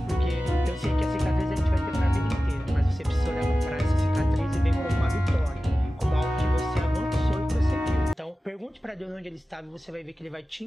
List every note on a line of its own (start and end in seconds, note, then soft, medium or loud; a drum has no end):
0.09 0.80 B1 loud
0.09 1.18 F#3 medium
0.09 1.18 D#4 medium
0.09 0.26 F#4 loud
0.09 1.18 B4 loud
0.09 kick loud
0.09 closed hi-hat medium
0.09 cabasa medium
0.29 0.36 B2 medium
0.29 closed hi-hat medium
0.45 0.66 F#3 medium
0.45 0.54 F#3 medium
0.45 0.66 B3 medium
0.45 0.54 B3 medium
0.45 0.67 D#4 medium
0.45 0.54 D#4 medium
0.45 0.64 F4 loud
0.45 0.67 F#4 loud
0.45 kick loud
0.45 closed hi-hat medium
0.45 cabasa medium
0.66 0.73 B2 medium
0.66 closed hi-hat medium
0.66 cabasa medium
0.83 1.18 A#1 loud
0.83 1.54 D#4 loud
0.83 kick loud
0.83 cross-stick loud
0.83 closed hi-hat loud
1.02 1.10 B2 medium
1.02 closed hi-hat medium
1.02 cabasa medium
1.19 1.54 B1 loud
1.19 1.40 F#3 medium
1.19 1.28 F#3 medium
1.19 1.39 B3 loud
1.19 1.28 B3 medium
1.19 1.28 D#4 medium
1.19 1.39 D#4 loud
1.19 1.38 F#4 loud
1.19 kick loud
1.19 cross-stick medium
1.19 closed hi-hat medium
1.19 cabasa medium
1.39 1.47 B2 medium
1.39 muted clean electric guitar stroke soft
1.39 closed hi-hat soft
1.56 1.75 F#1 loud
1.56 2.66 C#4 medium
1.56 1.97 D#4 loud
1.56 2.66 F#4 medium
1.56 2.66 A#4 loud
1.56 kick loud
1.56 closed hi-hat medium
1.56 cabasa medium
1.77 1.83 F#2 medium
1.77 1.83 C#3 medium
1.77 closed hi-hat medium
1.93 2.12 F#1 medium
1.93 2.01 F#3 medium
1.93 2.14 F#3 medium
1.93 2.02 A#3 medium
1.93 2.15 A#3 loud
1.93 2.02 C#4 medium
1.93 2.15 C#4 loud
1.93 2.69 C#4 medium
1.93 2.15 F#4 loud
1.93 kick medium
1.93 closed hi-hat medium
1.93 cabasa medium
2.13 2.31 G#1 loud
2.13 2.21 F#2 medium
2.13 2.21 C#3 medium
2.13 cabasa medium
2.30 2.65 A#1 loud
2.30 kick loud
2.30 cross-stick loud
2.30 closed hi-hat medium
2.50 2.58 F#2 medium
2.50 2.58 C#3 medium
2.50 cabasa medium
2.67 2.86 F#1 medium
2.67 2.88 F#3 medium
2.67 2.75 F#3 medium
2.67 2.76 A#3 medium
2.67 2.88 A#3 medium
2.67 2.89 C#4 medium
2.67 2.76 C#4 medium
2.67 2.89 F#4 medium
2.67 kick loud
2.67 closed hi-hat medium
2.87 2.94 F#2 medium
2.87 2.94 C#3 medium
3.05 3.75 G#1 loud
3.05 4.14 B3 medium
3.05 3.82 B3 loud
3.05 4.14 D#4 medium
3.05 4.14 G#4 loud
3.05 kick loud
3.05 closed hi-hat medium
3.05 cabasa medium
3.25 3.32 G#2 medium
3.25 3.32 D#3 medium
3.25 closed hi-hat medium
3.41 3.62 G#3 medium
3.41 3.50 G#3 medium
3.41 3.62 B3 medium
3.41 3.50 B3 medium
3.41 3.63 D#4 medium
3.41 3.50 D#4 medium
3.41 3.63 G#4 medium
3.41 kick loud
3.41 closed hi-hat medium
3.41 cabasa medium
3.61 3.69 G#2 medium
3.61 3.69 D#3 medium
3.61 closed hi-hat medium
3.61 cabasa medium
3.79 4.14 F#1 loud
3.79 4.37 D#4 loud
3.79 kick loud
3.79 cross-stick loud
3.79 closed hi-hat medium
3.99 4.06 G#2 medium
3.99 4.05 D#3 medium
3.99 closed hi-hat medium
3.99 cabasa medium
4.15 4.51 G#1 loud
4.15 4.36 G#3 medium
4.15 4.24 G#3 medium
4.15 4.35 B3 medium
4.15 4.24 B3 medium
4.15 4.34 D#4 loud
4.15 4.24 D#4 medium
4.15 4.34 G#4 medium
4.15 kick loud
4.15 closed hi-hat medium
4.15 cabasa medium
4.35 4.43 G#2 medium
4.35 4.43 D#3 medium
4.35 5.07 C#4 loud
4.35 muted clean electric guitar stroke medium
4.35 closed hi-hat medium
4.53 4.71 F#1 loud
4.53 5.62 A#3 medium
4.53 5.62 C#4 medium
4.53 5.62 F4 loud
4.53 kick loud
4.53 closed hi-hat medium
4.53 cabasa medium
4.73 4.80 F#2 medium
4.73 4.80 C#3 medium
4.73 closed hi-hat medium
4.89 5.08 G#1 medium
4.89 5.10 F#3 medium
4.89 4.98 F#3 medium
4.89 5.10 A#3 medium
4.89 4.98 A#3 medium
4.89 5.11 C#4 loud
4.89 4.98 C#4 medium
4.89 5.11 F#4 loud
4.89 kick medium
4.89 closed hi-hat medium
4.89 cabasa medium
5.10 5.27 F#1 medium
5.10 5.17 F#2 medium
5.10 5.17 C#3 medium
5.10 cabasa medium
5.27 5.62 F1 loud
5.27 kick loud
5.27 cross-stick loud
5.27 closed hi-hat medium
5.46 5.54 F#2 medium
5.46 5.54 C#3 medium
5.46 cabasa medium
5.64 5.82 A#1 medium
5.64 5.84 F#3 medium
5.64 5.72 F#3 medium
5.64 5.85 A#3 medium
5.64 5.72 A#3 medium
5.64 5.85 C#4 loud
5.64 5.72 C#4 medium
5.64 5.85 F#4 loud
5.64 kick loud
5.64 closed hi-hat medium
5.84 5.91 F#2 medium
5.84 5.91 C#3 medium
6.00 6.72 B1 loud
6.00 7.10 F#3 medium
6.00 7.10 B3 medium
6.00 7.10 D#4 loud
6.00 6.79 F#4 loud
6.00 kick loud
6.00 closed hi-hat medium
6.00 cabasa medium
6.22 6.28 B2 medium
6.22 closed hi-hat medium
6.38 6.58 F#3 medium
6.38 6.46 F#3 medium
6.38 6.59 B3 loud
6.38 6.46 B3 medium
6.38 6.46 D#4 loud
6.38 6.59 D#4 loud
6.38 6.59 F#4 loud
6.38 kick loud
6.38 closed hi-hat medium
6.38 cabasa medium
6.58 6.65 B2 medium
6.58 closed hi-hat medium
6.58 cabasa medium
6.75 7.10 A#1 loud
6.75 7.51 D#4 loud
6.75 kick loud
6.75 cross-stick loud
6.75 closed hi-hat medium
6.95 7.02 B2 medium
6.95 closed hi-hat medium
6.95 cabasa medium
7.12 7.47 B1 loud
7.12 7.20 F#3 medium
7.12 7.33 F#3 medium
7.12 7.20 B3 medium
7.12 7.32 B3 medium
7.12 7.20 D#4 medium
7.12 7.32 D#4 medium
7.12 7.31 F#4 loud
7.12 kick loud
7.12 cross-stick medium
7.12 closed hi-hat medium
7.12 cabasa medium
7.32 7.39 B2 medium
7.32 muted clean electric guitar stroke soft
7.32 closed hi-hat medium
7.49 7.68 F#1 loud
7.49 8.13 A#3 medium
7.49 8.13 C#4 medium
7.49 8.13 D#4 loud
7.49 8.13 F#4 loud
7.49 kick loud
7.49 closed hi-hat medium
7.49 cabasa medium
7.69 7.76 F#2 medium
7.69 7.76 C#3 medium
7.69 closed hi-hat medium
7.86 8.04 F1 loud
7.86 8.06 F#3 medium
7.86 7.94 F#3 medium
7.86 8.07 A#3 loud
7.86 7.94 A#3 medium
7.86 8.07 C#4 loud
7.86 7.94 C#4 medium
7.86 8.07 F#4 loud
7.86 kick medium
7.86 closed hi-hat medium
7.86 cabasa medium
8.06 8.13 F#1 medium
8.06 8.13 F#2 medium
8.06 8.13 C#3 medium
8.06 cabasa medium